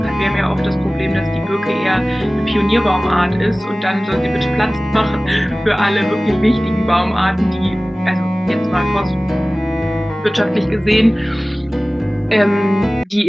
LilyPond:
<<
  \new Staff \with { instrumentName = "Nylon-string guitar" } { \time 4/4 \key cis \minor \tempo 4 = 110 << { <e b dis'>4 <e b dis'>2 <e b dis'>4 | <gis c' fis'>4. <gis c' fis'>2 <e b dis'>8~ | <e b dis'>4 <e b dis'>2 <e b dis'>8 <a cis' fis'>8~ | <a cis' fis'>4. <fis bis>2 <e b dis'>8~ |
<e b dis'>4 <e b dis'>4. r8 <e b dis'>8 r8 | <eis b d'>4. <eis b d'>2 <b e' a'>8 | } \\ { cis2 gis,2 | d2 a,2 | cis2 gis,2 | dis2 gis,2 |
cis2 gis,2 | cis2 gis,2 | } >> }
  \new Staff \with { instrumentName = "Cello" } { \clef bass \time 4/4 \key cis \minor gis8 fis4 e4 gis4 b8 | a8 gis4 fis4 gis4 b8~ | b8 gis4 fis8 e8 gis4 a8~ | a4 fis8 fis4 fis4 a8 |
gis8 fis4 e4 dis8 fis8 eis8~ | eis8 r2 gis4 b8 | }
  \new Staff \with { instrumentName = "Fingered electric bass" } { \clef bass \time 4/4 \key cis \minor cis,8 cis,4. gis,,8 r4 b,,8 | d,8 d,4. a,,8 r4 d,8 | cis,8 cis,4. gis,,8 r4 cis,8 | dis,8 dis,4. gis,,8 r4 gis,8 |
cis,8 cis,4. gis,,8 r4 cis,8 | cis,8 cis,4. gis,,8 r4 cis,8 | }
>>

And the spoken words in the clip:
kann. Wir haben ja oft das Problem, dass die Birke eher eine Pionierbaumart ist und dann soll sie bitte Platz machen für alle wirklich wichtigen Baumarten, die, also jetzt mal forstwirtschaftlich gesehen, ähm, die